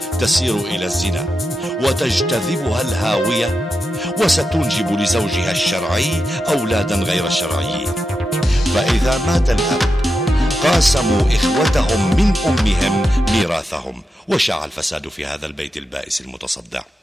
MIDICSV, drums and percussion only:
0, 0, Header, 1, 2, 480
1, 0, Start_track
1, 0, Tempo, 461538
1, 1085, Time_signature, 4, 2, 24, 8
1, 13963, End_track
2, 0, Start_track
2, 0, Title_t, "Drums"
2, 13, Note_on_c, 9, 82, 75
2, 117, Note_off_c, 9, 82, 0
2, 126, Note_on_c, 9, 82, 63
2, 230, Note_off_c, 9, 82, 0
2, 249, Note_on_c, 9, 82, 38
2, 353, Note_off_c, 9, 82, 0
2, 498, Note_on_c, 9, 82, 74
2, 602, Note_off_c, 9, 82, 0
2, 603, Note_on_c, 9, 82, 60
2, 707, Note_off_c, 9, 82, 0
2, 736, Note_on_c, 9, 82, 38
2, 840, Note_off_c, 9, 82, 0
2, 969, Note_on_c, 9, 82, 69
2, 1073, Note_off_c, 9, 82, 0
2, 1085, Note_on_c, 9, 82, 64
2, 1189, Note_off_c, 9, 82, 0
2, 1216, Note_on_c, 9, 82, 35
2, 1320, Note_off_c, 9, 82, 0
2, 1450, Note_on_c, 9, 82, 69
2, 1554, Note_off_c, 9, 82, 0
2, 1562, Note_on_c, 9, 82, 64
2, 1666, Note_off_c, 9, 82, 0
2, 1697, Note_on_c, 9, 82, 36
2, 1801, Note_off_c, 9, 82, 0
2, 1941, Note_on_c, 9, 82, 69
2, 2042, Note_off_c, 9, 82, 0
2, 2042, Note_on_c, 9, 82, 60
2, 2146, Note_off_c, 9, 82, 0
2, 2180, Note_on_c, 9, 82, 37
2, 2284, Note_off_c, 9, 82, 0
2, 2411, Note_on_c, 9, 82, 78
2, 2515, Note_off_c, 9, 82, 0
2, 2516, Note_on_c, 9, 82, 58
2, 2620, Note_off_c, 9, 82, 0
2, 2650, Note_on_c, 9, 82, 38
2, 2754, Note_off_c, 9, 82, 0
2, 2902, Note_on_c, 9, 82, 74
2, 2996, Note_off_c, 9, 82, 0
2, 2996, Note_on_c, 9, 82, 60
2, 3100, Note_off_c, 9, 82, 0
2, 3132, Note_on_c, 9, 82, 32
2, 3236, Note_off_c, 9, 82, 0
2, 3376, Note_on_c, 9, 82, 67
2, 3480, Note_off_c, 9, 82, 0
2, 3487, Note_on_c, 9, 82, 62
2, 3591, Note_off_c, 9, 82, 0
2, 3615, Note_on_c, 9, 82, 31
2, 3719, Note_off_c, 9, 82, 0
2, 3861, Note_on_c, 9, 82, 78
2, 3962, Note_off_c, 9, 82, 0
2, 3962, Note_on_c, 9, 82, 60
2, 4066, Note_off_c, 9, 82, 0
2, 4092, Note_on_c, 9, 82, 35
2, 4196, Note_off_c, 9, 82, 0
2, 4338, Note_on_c, 9, 82, 65
2, 4442, Note_off_c, 9, 82, 0
2, 4452, Note_on_c, 9, 82, 58
2, 4556, Note_off_c, 9, 82, 0
2, 4578, Note_on_c, 9, 82, 32
2, 4682, Note_off_c, 9, 82, 0
2, 4815, Note_on_c, 9, 82, 71
2, 4919, Note_off_c, 9, 82, 0
2, 4929, Note_on_c, 9, 82, 59
2, 5033, Note_off_c, 9, 82, 0
2, 5058, Note_on_c, 9, 82, 34
2, 5162, Note_off_c, 9, 82, 0
2, 5295, Note_on_c, 9, 82, 62
2, 5399, Note_off_c, 9, 82, 0
2, 5403, Note_on_c, 9, 82, 53
2, 5507, Note_off_c, 9, 82, 0
2, 5531, Note_on_c, 9, 82, 31
2, 5635, Note_off_c, 9, 82, 0
2, 5779, Note_on_c, 9, 82, 71
2, 5883, Note_off_c, 9, 82, 0
2, 5892, Note_on_c, 9, 82, 63
2, 5996, Note_off_c, 9, 82, 0
2, 6009, Note_on_c, 9, 82, 36
2, 6113, Note_off_c, 9, 82, 0
2, 6266, Note_on_c, 9, 82, 69
2, 6363, Note_off_c, 9, 82, 0
2, 6363, Note_on_c, 9, 82, 61
2, 6467, Note_off_c, 9, 82, 0
2, 6498, Note_on_c, 9, 82, 30
2, 6602, Note_off_c, 9, 82, 0
2, 6740, Note_on_c, 9, 82, 64
2, 6839, Note_off_c, 9, 82, 0
2, 6839, Note_on_c, 9, 82, 59
2, 6943, Note_off_c, 9, 82, 0
2, 6977, Note_on_c, 9, 82, 38
2, 7081, Note_off_c, 9, 82, 0
2, 7217, Note_on_c, 9, 82, 68
2, 7321, Note_off_c, 9, 82, 0
2, 7327, Note_on_c, 9, 82, 54
2, 7431, Note_off_c, 9, 82, 0
2, 7460, Note_on_c, 9, 82, 36
2, 7564, Note_off_c, 9, 82, 0
2, 7692, Note_on_c, 9, 82, 75
2, 7796, Note_off_c, 9, 82, 0
2, 7805, Note_on_c, 9, 82, 61
2, 7909, Note_off_c, 9, 82, 0
2, 7941, Note_on_c, 9, 82, 32
2, 8045, Note_off_c, 9, 82, 0
2, 8170, Note_on_c, 9, 82, 75
2, 8274, Note_off_c, 9, 82, 0
2, 8285, Note_on_c, 9, 82, 57
2, 8389, Note_off_c, 9, 82, 0
2, 8409, Note_on_c, 9, 82, 34
2, 8513, Note_off_c, 9, 82, 0
2, 8654, Note_on_c, 9, 82, 70
2, 8758, Note_off_c, 9, 82, 0
2, 8765, Note_on_c, 9, 36, 118
2, 8765, Note_on_c, 9, 42, 89
2, 8765, Note_on_c, 9, 49, 108
2, 8869, Note_off_c, 9, 36, 0
2, 8869, Note_off_c, 9, 42, 0
2, 8869, Note_off_c, 9, 49, 0
2, 9005, Note_on_c, 9, 42, 68
2, 9005, Note_on_c, 9, 46, 105
2, 9005, Note_on_c, 9, 63, 58
2, 9109, Note_off_c, 9, 42, 0
2, 9109, Note_off_c, 9, 46, 0
2, 9109, Note_off_c, 9, 63, 0
2, 9245, Note_on_c, 9, 36, 118
2, 9245, Note_on_c, 9, 38, 119
2, 9245, Note_on_c, 9, 42, 88
2, 9247, Note_on_c, 9, 39, 121
2, 9349, Note_off_c, 9, 36, 0
2, 9349, Note_off_c, 9, 38, 0
2, 9349, Note_off_c, 9, 42, 0
2, 9351, Note_off_c, 9, 39, 0
2, 9375, Note_on_c, 9, 42, 45
2, 9376, Note_on_c, 9, 63, 58
2, 9479, Note_off_c, 9, 42, 0
2, 9480, Note_off_c, 9, 63, 0
2, 9485, Note_on_c, 9, 42, 68
2, 9485, Note_on_c, 9, 46, 108
2, 9589, Note_off_c, 9, 42, 0
2, 9589, Note_off_c, 9, 46, 0
2, 9724, Note_on_c, 9, 42, 88
2, 9725, Note_on_c, 9, 36, 124
2, 9725, Note_on_c, 9, 63, 57
2, 9828, Note_off_c, 9, 42, 0
2, 9829, Note_off_c, 9, 36, 0
2, 9829, Note_off_c, 9, 63, 0
2, 9965, Note_on_c, 9, 38, 61
2, 9965, Note_on_c, 9, 42, 70
2, 9965, Note_on_c, 9, 46, 107
2, 10069, Note_off_c, 9, 38, 0
2, 10069, Note_off_c, 9, 42, 0
2, 10069, Note_off_c, 9, 46, 0
2, 10095, Note_on_c, 9, 42, 45
2, 10096, Note_on_c, 9, 38, 37
2, 10096, Note_on_c, 9, 63, 55
2, 10199, Note_off_c, 9, 42, 0
2, 10200, Note_off_c, 9, 38, 0
2, 10200, Note_off_c, 9, 63, 0
2, 10204, Note_on_c, 9, 36, 122
2, 10204, Note_on_c, 9, 38, 118
2, 10204, Note_on_c, 9, 42, 88
2, 10206, Note_on_c, 9, 39, 125
2, 10308, Note_off_c, 9, 36, 0
2, 10308, Note_off_c, 9, 38, 0
2, 10308, Note_off_c, 9, 42, 0
2, 10310, Note_off_c, 9, 39, 0
2, 10445, Note_on_c, 9, 42, 69
2, 10445, Note_on_c, 9, 46, 107
2, 10445, Note_on_c, 9, 63, 59
2, 10549, Note_off_c, 9, 42, 0
2, 10549, Note_off_c, 9, 46, 0
2, 10549, Note_off_c, 9, 63, 0
2, 10684, Note_on_c, 9, 42, 83
2, 10685, Note_on_c, 9, 36, 124
2, 10788, Note_off_c, 9, 42, 0
2, 10789, Note_off_c, 9, 36, 0
2, 10816, Note_on_c, 9, 63, 58
2, 10920, Note_off_c, 9, 63, 0
2, 10925, Note_on_c, 9, 42, 69
2, 10925, Note_on_c, 9, 46, 111
2, 11029, Note_off_c, 9, 42, 0
2, 11029, Note_off_c, 9, 46, 0
2, 11165, Note_on_c, 9, 36, 119
2, 11165, Note_on_c, 9, 38, 120
2, 11165, Note_on_c, 9, 42, 88
2, 11165, Note_on_c, 9, 63, 57
2, 11167, Note_on_c, 9, 39, 126
2, 11269, Note_off_c, 9, 36, 0
2, 11269, Note_off_c, 9, 38, 0
2, 11269, Note_off_c, 9, 42, 0
2, 11269, Note_off_c, 9, 63, 0
2, 11271, Note_off_c, 9, 39, 0
2, 11295, Note_on_c, 9, 38, 58
2, 11399, Note_off_c, 9, 38, 0
2, 11405, Note_on_c, 9, 42, 68
2, 11405, Note_on_c, 9, 46, 110
2, 11509, Note_off_c, 9, 42, 0
2, 11509, Note_off_c, 9, 46, 0
2, 11536, Note_on_c, 9, 63, 57
2, 11640, Note_off_c, 9, 63, 0
2, 11645, Note_on_c, 9, 36, 123
2, 11645, Note_on_c, 9, 42, 89
2, 11749, Note_off_c, 9, 36, 0
2, 11749, Note_off_c, 9, 42, 0
2, 11885, Note_on_c, 9, 42, 71
2, 11886, Note_on_c, 9, 46, 111
2, 11886, Note_on_c, 9, 63, 57
2, 11989, Note_off_c, 9, 42, 0
2, 11990, Note_off_c, 9, 46, 0
2, 11990, Note_off_c, 9, 63, 0
2, 12018, Note_on_c, 9, 39, 38
2, 12122, Note_off_c, 9, 39, 0
2, 12125, Note_on_c, 9, 36, 127
2, 12125, Note_on_c, 9, 38, 109
2, 12125, Note_on_c, 9, 42, 79
2, 12127, Note_on_c, 9, 39, 125
2, 12229, Note_off_c, 9, 36, 0
2, 12229, Note_off_c, 9, 38, 0
2, 12229, Note_off_c, 9, 42, 0
2, 12231, Note_off_c, 9, 39, 0
2, 12256, Note_on_c, 9, 63, 58
2, 12360, Note_off_c, 9, 63, 0
2, 12365, Note_on_c, 9, 42, 68
2, 12365, Note_on_c, 9, 46, 115
2, 12469, Note_off_c, 9, 42, 0
2, 12469, Note_off_c, 9, 46, 0
2, 12605, Note_on_c, 9, 36, 126
2, 12605, Note_on_c, 9, 42, 86
2, 12606, Note_on_c, 9, 63, 60
2, 12709, Note_off_c, 9, 36, 0
2, 12709, Note_off_c, 9, 42, 0
2, 12710, Note_off_c, 9, 63, 0
2, 12845, Note_on_c, 9, 42, 72
2, 12845, Note_on_c, 9, 46, 112
2, 12949, Note_off_c, 9, 42, 0
2, 12949, Note_off_c, 9, 46, 0
2, 12976, Note_on_c, 9, 63, 58
2, 13080, Note_off_c, 9, 63, 0
2, 13085, Note_on_c, 9, 36, 123
2, 13085, Note_on_c, 9, 38, 118
2, 13085, Note_on_c, 9, 42, 89
2, 13087, Note_on_c, 9, 39, 123
2, 13189, Note_off_c, 9, 36, 0
2, 13189, Note_off_c, 9, 38, 0
2, 13189, Note_off_c, 9, 42, 0
2, 13191, Note_off_c, 9, 39, 0
2, 13215, Note_on_c, 9, 42, 46
2, 13319, Note_off_c, 9, 42, 0
2, 13325, Note_on_c, 9, 42, 69
2, 13325, Note_on_c, 9, 46, 112
2, 13325, Note_on_c, 9, 63, 60
2, 13429, Note_off_c, 9, 42, 0
2, 13429, Note_off_c, 9, 46, 0
2, 13429, Note_off_c, 9, 63, 0
2, 13565, Note_on_c, 9, 36, 124
2, 13565, Note_on_c, 9, 42, 86
2, 13669, Note_off_c, 9, 36, 0
2, 13669, Note_off_c, 9, 42, 0
2, 13696, Note_on_c, 9, 63, 60
2, 13800, Note_off_c, 9, 63, 0
2, 13805, Note_on_c, 9, 38, 58
2, 13805, Note_on_c, 9, 42, 69
2, 13805, Note_on_c, 9, 46, 109
2, 13909, Note_off_c, 9, 38, 0
2, 13909, Note_off_c, 9, 42, 0
2, 13909, Note_off_c, 9, 46, 0
2, 13963, End_track
0, 0, End_of_file